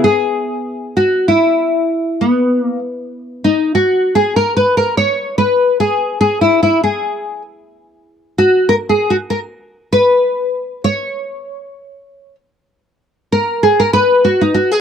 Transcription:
nylon-string guitar
0.04 G#4
0.97 F#4
1.28 E4
2.21 B3
2.62 A#3
3.44 D#4
3.75 F#4
4.15 G#4
4.36 A#4
4.56 B4
4.77 A#4
4.97 C#5
5.38 B4
5.80 G#4
6.21 G#4
6.41 E4
6.63 E4
6.83 G#4
8.38 F#4
8.69 A#4
8.89 G#4
9.10 F#4
9.30 A#4
9.92 B4
10.84 C#5
13.32 A#4
13.63 G#4
13.80 A#4
13.93 B4
14.24 F#4
14.41 D#4
14.54 F#4
14.71 G#4

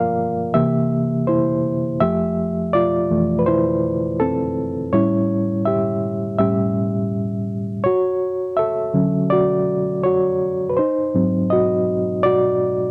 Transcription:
reed electric piano
Already playing: G2 F3 A#3 F4 A#4 D5 F5
0.54 C3 E3 A#3 G4 E5
1.27 E4 C5
2.01 F2 F3 A3 G4 E5
2.73 F4 D5
3.10 F2 E3 A3
3.39 B4
3.46 E4 C5
4.20 C4 A4
4.93 A2 G3 C#4 E4 C#5
5.65 G4 E5
6.39 A2 G3 C#4 G4 E5
7.84 F#4 C#5
8.57 A4 E5
8.94 D3 F#3 C#4
9.30 F#4 D5
10.04 F#4 C#5
10.70 B4
10.77 D#4 C5
11.14 G#2 F#3 C4
11.50 F#4 D#5
12.23 F#4 D5

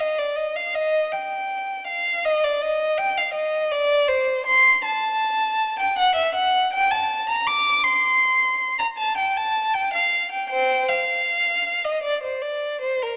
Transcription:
violin
0.00 D#5
0.19 D5
0.36 D#5
0.56 F5
0.75 D#5
1.12 G5
1.87 F5
2.25 D#5
2.44 D5
2.62 D#5
2.98 G5
3.18 F5
3.34 D#5
3.72 D5
4.08 C5
4.46 C6
4.85 A5
5.79 G5
5.99 F#5
6.15 E5
6.35 F#5
6.73 G5
6.91 A5
7.30 A#5
7.47 D6
7.84 C6
8.79 A#5
8.98 A5
9.17 G5
9.37 A5
9.74 G5
9.94 F5
10.32 G5
10.50 C5 G5
10.88 F5
11.84 D#5
12.03 D5
12.23 C5
12.42 D5
12.81 C5
13.02 A#4

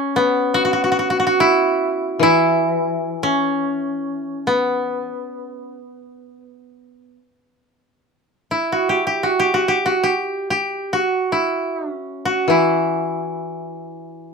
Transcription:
koto
Already playing: C#4
0.16 B3
0.54 F#4
0.65 F#4
0.73 F#4
0.84 F#4
0.92 F#4
0.99 F#4
1.10 F#4
1.20 F#4
1.27 F#4
1.40 E4
2.19 E3 E4
3.23 C#4
4.47 B3
8.51 E4
8.72 F#4
8.89 G4
9.07 G4
9.23 F#4
9.40 G4
9.54 F#4
9.68 G4
9.86 F#4
10.03 G4
10.50 G4
10.93 F#4
11.32 E4
11.91 C#4
12.25 F#4
12.48 E3 E4

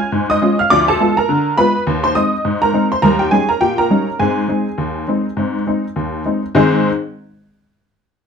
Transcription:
honky-tonk piano
Already playing: G#5 G#6
0.12 G#2
0.30 D#5 D#6
0.42 G#3 C#4 F4
0.59 F5 F6
0.70 D2 F3 D5 D6
0.88 A4 A5
1.00 G#3 B3 F4
1.17 A#4 A#5
1.29 D3
1.58 G#3 B3 F4 B4 B5
1.87 D#2
2.04 C5 C6
2.15 G#3 C4 D#4 D#5 D#6
2.45 G#2
2.62 A#4 A#5
2.73 G#3 C4 D#4
2.92 C5 C6
3.02 D#2 G3 A#4 A#5
3.19 G4 G5
3.31 G3 C#4 D#4 G#4 G#5
3.49 A#4 A#5
3.61 A#2 G4 G5
3.78 A#4 A#5
3.90 G3 C#4 D#4
4.19 G#2 C4 G#4 G#5
4.48 G#3 C4 D#4
4.78 D#2
5.08 G#3 C4 D#4
5.37 G#2 C4
5.67 G#3 C4 D#4
5.96 D#2
6.25 G#3 C4 D#4
6.55 G#2 D#3 C4 D#4 G#4 C5

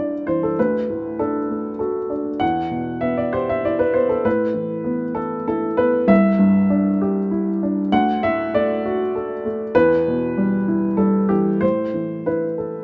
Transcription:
upright piano
Already playing: C2 G2 D4 E4 C5 D5
0.27 E3 C5
0.43 A4
0.59 D2 B4
0.90 A2
1.19 D4 A4
1.50 A3
1.79 F#4 A4
2.10 D4
2.40 E2 F#5
2.71 B2
3.01 B3 E5
3.17 D5
3.33 G4 C5
3.49 E5
3.65 E4 D5
3.79 B4
3.94 B3 C5
4.09 A4
4.25 A2 B4
4.54 E3
4.84 B3
5.15 A3 A4
5.48 E4 A4
5.77 B3 B4
6.08 C2 E5
6.39 G2
6.70 D4
7.02 G4
7.31 E4
7.63 D4
7.92 D2 F#5
8.23 A2 E5
8.54 A3 D5
8.86 F#4
9.15 A4
9.45 A3
9.75 E2 B4
10.08 B2
10.37 G3
10.68 E4
10.97 G3 A4
11.29 E3 G4
11.61 A2 C5
11.94 E3
12.26 E4 B4
12.58 A4

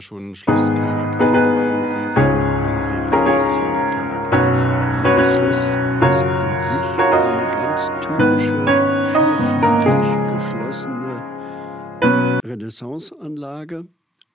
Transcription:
upright piano
0.47 G#2 D#3 B3 D#4 G#4 B4
1.19 B3 D#4 G#4 B4
1.33 B3 D#4 G#4 B4
2.16 C#2 G#2 C#4 F4 G#4 C#5
3.12 C#4 F4 G#4 A#4
3.25 C#4 F4 G#4 C#5
4.32 B1 F#2 C#4 F#4 B4 C#5
5.04 C#4 F#4 B4 C#5
5.17 C#4 F#4 B4 C#5
6.01 F#2 C#3 F4 F#4 A#4 C#5
6.98 F4 F#4 A#4 C#5
7.11 F4 F#4 A#4 D#5
8.18 G#2 D#3 B3 B4
8.67 C#4 C#5
9.15 D#4 D#5
9.39 G#2 D#3 B3
9.63 A#3 A#4
9.86 C#3 F3 G#3 G#4
12.02 B2 F#3 B3 C#4 B4

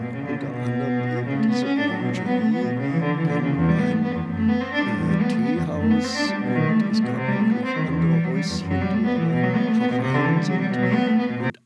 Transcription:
cello
0.01 B2
0.13 C#3
0.25 D3
0.38 C#3
0.50 B2
1.27 C#3
1.39 A3
1.51 B3
1.65 C#4
1.78 D4
1.90 F#3
2.03 B2
2.15 F#3
2.27 B3
2.40 A3
2.53 B3
2.65 B2
2.79 C#3
2.93 E3
3.02 D3
3.17 E3
3.29 D3
3.42 C#3
3.56 E2
3.69 G3
3.79 B3
3.92 A3
4.04 B3
4.15 E2
4.25 F#2
4.37 A3
4.49 B3
4.61 C4
4.74 D4
4.84 G3
4.97 E2
5.09 G3
5.21 B3
5.32 A3
5.43 B3
5.57 E2
5.68 F#2
5.81 A3
5.91 B3
6.04 C4
6.17 D4
6.28 G3
6.42 B2
6.55 D#3
6.68 A3
6.80 G3
6.92 A3
7.04 B2
7.16 C3
7.28 G3
7.39 A3
7.52 B3
7.65 C4
7.77 D#3
7.87 E2
8.00 E3
8.12 G3
8.24 F#3
8.35 G3
8.49 E2
8.60 F#2
8.71 F#3
8.81 G3
8.94 A3
9.05 B3
9.18 E3
9.31 B2
9.43 F#3
9.56 B3
9.67 A3
9.79 B3
9.91 B2
10.01 C3
10.14 D3
10.25 E3
10.37 G3
10.50 F#3
10.61 G3
10.72 B2
10.83 F#3
10.94 B3
11.07 A3
11.18 B3
11.30 B2
11.41 C3

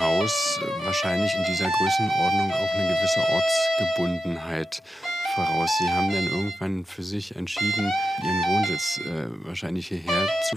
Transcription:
violin
0.00 E5
0.20 D5
0.61 C#5
0.81 D5
1.03 E5
1.44 F5
1.65 A5
1.86 G5
2.08 G5
2.51 E5
5.04 F5
5.25 G5
5.67 A5
5.87 G5
6.10 F5
7.57 F5
7.79 G5
8.23 A5
8.43 G5
8.64 F5
10.07 D5
10.28 E5

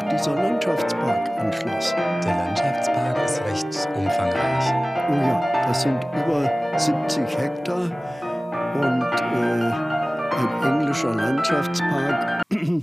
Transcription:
upright piano
0.07 D5 F5
0.18 D#2 D#3 A#4 D#5
0.37 D5 F5
0.48 G3 A#3 D4 A#4 D#5
0.66 A#4 D5
0.77 A#1 A#2 A4 C5
0.97 G4 A#4
1.07 G3 A#3 D4 D5 F5
1.37 E2 E3 C#5 E5
1.66 G3 A#3 C#4 E5 G5
1.85 C5 E5
1.97 F2 F3 D#5 G5
2.26 F3 A3 D#4 F5 A5
2.46 D#5 G5
2.56 A#2 D4 D5 F5
2.74 D#5 G5
2.86 C3 D#4 D5 F5
3.05 C5 D#5
3.15 D3 F4 A#4 D5
3.34 A4 C5
3.46 D#3 G4
3.75 D2 D3 A#4 D5
4.05 F3 A#3 D4 D5 F5
4.25 A#4 D5
4.35 C2 C3 E5 G5
4.55 G5 A#5
4.65 G3 A#3 E4 F5 A5
4.83 E5 G5
4.94 F2 F3 C5 F5
5.12 D#5 G5
5.23 D#3 A3 F4 F5 A5
5.42 D5 F5
5.53 C2 C3 F5 A5
5.72 D5 F5
5.84 F3 A3 F4 C5 D#5
6.13 D2 D3 A#4 D5
6.43 F3 A#3 F4 D5 F5
6.62 A#4 D5
6.72 D#2 D#3 G3 C4 D#4 C5 F5
6.92 C5 D#5
7.02 D#2 D#3 F3 A3 F4 A#4 D5
7.21 A4 C5
7.32 D2 D3 A#4 D5
7.62 F3 A#3 F4
7.91 D2 D3
8.22 F3 A#3 F4 D#5 A#5 D#6
8.52 A#1 A#2 D5 A#5 D6
8.82 F3 A#3 F4 F5 F6
9.01 D5 D6
9.12 A#1 A#2 F5 D6 F6
9.42 A#3 D4 G#4 G5 G6
9.61 F5 F6
9.72 D#2 D#3 D#5 D#6
9.90 F5 F6
10.01 A#3 D4 G4 D#5 D#6
10.19 D5 D6
10.31 A#1 A#2 C5 C6
10.49 A#4 A#5
10.61 A#3 D4 G4 F5 D6 F6
10.90 E2 E3 E5 C#6 E6
11.18 A#3 C#4 G4 G5 G6
11.38 E5 E6
11.49 F2 F3 G5 D#6 G6
11.79 A3 D#4 F4 A5 A6
11.98 G5 G6
12.09 A#1 A#2 F5 F6
12.28 G5 G6
12.38 F1 F2 F6

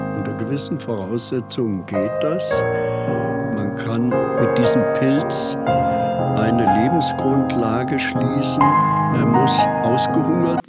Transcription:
grand piano
Already playing: G#1 D#3 A#3 C4 G#4 C5
1.94 C5 D#5
2.51 A#1 A#4 C#5
3.07 C#3 A#3 F4 G4
4.11 C#3 A#3 F4 G4 G#4 C5
4.37 A#4 C#5
4.63 A#4 D#5
5.17 C#3 A#3 F4 G4
5.67 F1 C5 F5
6.18 C3 C4 D#4 G#4
6.67 F5 G#5
7.18 C3 C4 D#4 G#4
8.14 C3 C4 D#4 G#4
8.61 G#1 G#5 C6
9.10 C3 A#3 D#4 G#4
9.34 F#5 A#5
9.58 D#5 G#5
10.09 C3 A#3 D#4 G#4

